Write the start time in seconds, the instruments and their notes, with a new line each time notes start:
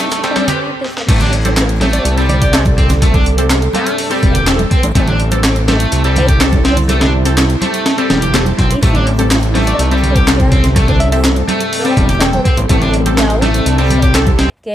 Already playing: ambient pad G3 C4 G4, overdriven electric guitar A3
0.12 snare, closed hi-hat
0.24 overdriven electric guitar G3, synth stab C4 G4 A4, snare, closed hi-hat
0.36 synth stab C4 G4 A4, snare, closed hi-hat, high conga
0.48 synth stab C4 G4 B4, overdriven electric guitar G4, snare, closed hi-hat, low conga
0.84 snare
0.97 snare
1.08 analog synth bass A1, ambient pad G3 C4 A4, overdriven electric guitar A3, synth stab C4 G4 A4, kick, closed hi-hat, crash, high conga
1.21 overdriven electric guitar D4, closed hi-hat, low conga
1.33 closed hi-hat
1.44 synth stab C4 G4 A4, closed hi-hat, high conga
1.57 snare, clap, closed hi-hat
1.69 closed hi-hat
1.81 overdriven electric guitar A3, synth stab C4 G4 A4, snare, closed hi-hat, high conga
1.93 digital synth lead D5, closed hi-hat
2.05 analog synth bass C2, closed hi-hat
2.17 overdriven electric guitar G3, synth stab C4 G4 A4, closed hi-hat
2.29 digital synth lead D5, closed hi-hat, high conga, low conga
2.42 overdriven electric guitar G4, kick, closed hi-hat
2.54 synth stab C4 G4 A4, snare, clap, closed hi-hat
2.65 kick, closed hi-hat, high conga
2.78 overdriven electric guitar C4, kick, closed hi-hat
2.89 snare, closed hi-hat, low conga
3.02 overdriven electric guitar A3, synth stab C4 G4 A4, kick, closed hi-hat, high conga
3.14 overdriven electric guitar D4, kick, closed hi-hat, low conga
3.26 closed hi-hat
3.38 synth stab C4 G4 A4, closed hi-hat, high conga
3.50 snare, clap, closed hi-hat
3.62 closed hi-hat
3.73 overdriven electric guitar A3, synth stab C4 G4 A4, closed hi-hat, high conga
3.87 closed hi-hat
3.98 closed hi-hat, open hi-hat
4.10 overdriven electric guitar G3, synth stab C4 G4 A4, closed hi-hat
4.22 analog synth bass E1, kick, closed hi-hat, high conga
4.35 overdriven electric guitar G4, closed hi-hat, low conga
4.47 synth stab C4 G4 A4, snare, clap, closed hi-hat
4.59 closed hi-hat, high conga
4.71 overdriven electric guitar C4, kick, closed hi-hat
4.83 analog synth bass A1, closed hi-hat
4.95 analog synth bass A1, overdriven electric guitar A3, synth stab C4 G4 A4, ambient pad E4, kick, closed hi-hat, high conga
5.08 overdriven electric guitar D4, closed hi-hat, low conga
5.20 closed hi-hat
5.31 synth stab C4 G4 A4, closed hi-hat, high conga
5.44 snare, clap, closed hi-hat
5.56 closed hi-hat
5.68 overdriven electric guitar A3, synth stab C4 G4 A4, snare, closed hi-hat, high conga
5.80 closed hi-hat
5.92 analog synth bass C2, closed hi-hat
6.04 overdriven electric guitar G3, synth stab C4 G4 A4, closed hi-hat
6.16 closed hi-hat, high conga, low conga
6.28 overdriven electric guitar G4, kick, closed hi-hat
6.41 synth stab C4 G4 A4, snare, clap, closed hi-hat
6.52 kick, closed hi-hat, high conga
6.65 overdriven electric guitar C4, snare, closed hi-hat
6.77 closed hi-hat, low conga
6.89 overdriven electric guitar A3, synth stab C4 G4 A4, closed hi-hat, high conga
7.01 overdriven electric guitar D4, snare, closed hi-hat, low conga
7.25 synth stab C4 G4 A4, closed hi-hat, high conga
7.37 snare, clap, closed hi-hat
7.50 closed hi-hat
7.62 overdriven electric guitar A3, synth stab C4 G4 A4, closed hi-hat, high conga
7.74 closed hi-hat
7.86 snare, closed hi-hat
7.98 overdriven electric guitar G3, synth stab C4 G4 A4, closed hi-hat
8.10 analog synth bass E1, snare, closed hi-hat, high conga
8.22 overdriven electric guitar G4, closed hi-hat, low conga
8.34 synth stab C4 G4 A4, snare, clap, closed hi-hat
8.46 closed hi-hat, high conga
8.58 analog synth bass B1, overdriven electric guitar C4, kick, closed hi-hat
8.71 closed hi-hat
8.82 analog synth bass A1, overdriven electric guitar A3, synth stab C4 G4 A4, ambient pad A4, kick, closed hi-hat, high conga
8.95 overdriven electric guitar D4, closed hi-hat, low conga
9.07 closed hi-hat
9.19 synth stab C4 G4 A4, closed hi-hat, high conga
9.31 snare, clap, closed hi-hat
9.43 closed hi-hat
9.55 overdriven electric guitar A3, synth stab C4 G4 A4, snare, closed hi-hat, high conga
9.67 digital synth lead D5, closed hi-hat
9.79 analog synth bass C2, closed hi-hat
9.91 overdriven electric guitar G3, synth stab C4 G4 A4, closed hi-hat
10.03 closed hi-hat, high conga, low conga
10.16 overdriven electric guitar G4, kick, closed hi-hat
10.27 synth stab C4 G4 A4, snare, clap, closed hi-hat
10.40 kick, closed hi-hat, high conga
10.52 overdriven electric guitar C4, kick, closed hi-hat
10.64 snare, closed hi-hat, low conga
10.76 overdriven electric guitar A3, synth stab C4 G4 A4, kick, closed hi-hat, high conga
10.88 overdriven electric guitar D4, kick, closed hi-hat, low conga
11.00 digital synth lead E5, closed hi-hat
11.12 synth stab C4 G4 A4, digital synth lead E5, closed hi-hat, high conga
11.24 snare, clap, closed hi-hat
11.36 closed hi-hat
11.48 overdriven electric guitar A3, synth stab C4 G4 A4, closed hi-hat, high conga
11.61 closed hi-hat
11.73 closed hi-hat, open hi-hat
11.85 overdriven electric guitar G3, synth stab C4 G4 A4, closed hi-hat
11.97 analog synth bass E1, kick, closed hi-hat, high conga
12.09 overdriven electric guitar G4, closed hi-hat, low conga
12.21 synth stab C4 G4 A4, digital synth lead G5, snare, clap, closed hi-hat
12.33 digital synth lead G5, closed hi-hat, high conga
12.45 overdriven electric guitar C4, kick, closed hi-hat
12.57 analog synth bass A1, closed hi-hat
12.69 analog synth bass A1, overdriven electric guitar A3, synth stab C4 G4 A4, ambient pad G4, kick, closed hi-hat, high conga
12.81 overdriven electric guitar D4, closed hi-hat, low conga
12.94 closed hi-hat
13.06 synth stab C4 G4 A4, closed hi-hat, high conga
13.18 snare, clap, closed hi-hat
13.30 closed hi-hat
13.42 overdriven electric guitar A3, synth stab C4 G4 A4, snare, closed hi-hat, high conga
13.54 closed hi-hat
13.66 analog synth bass C2, closed hi-hat
13.78 overdriven electric guitar G3, synth stab C4 G4 A4, closed hi-hat
13.90 closed hi-hat, high conga, low conga
14.02 overdriven electric guitar G4, kick, closed hi-hat
14.15 synth stab C4 G4 A4, snare, clap, closed hi-hat
14.27 kick, closed hi-hat, high conga
14.39 overdriven electric guitar C4, snare, closed hi-hat